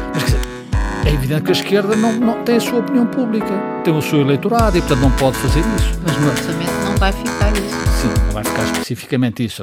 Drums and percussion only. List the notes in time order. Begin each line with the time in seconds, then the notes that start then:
0.28 kick
0.43 finger snap
0.73 kick
1.03 kick
1.62 finger snap
4.59 kick, closed hi-hat, crash, tambourine
4.74 closed hi-hat
4.89 closed hi-hat
5.04 kick, closed hi-hat
5.19 clap, closed hi-hat, tambourine
5.34 closed hi-hat
5.48 kick, closed hi-hat, tambourine
5.63 closed hi-hat
5.78 kick, closed hi-hat, tambourine
5.93 closed hi-hat
6.08 closed hi-hat, tambourine
6.23 closed hi-hat
6.37 clap, closed hi-hat, tambourine
6.52 closed hi-hat
6.67 open hi-hat, tambourine
6.82 closed hi-hat
6.97 kick, closed hi-hat, tambourine
7.12 closed hi-hat
7.26 closed hi-hat, tambourine
7.41 kick, closed hi-hat
7.56 clap, closed hi-hat, tambourine
7.71 closed hi-hat
7.86 kick, closed hi-hat, tambourine
8.01 closed hi-hat
8.16 kick, closed hi-hat, tambourine
8.31 closed hi-hat
8.45 closed hi-hat, tambourine
8.61 closed hi-hat
8.75 clap, closed hi-hat, tambourine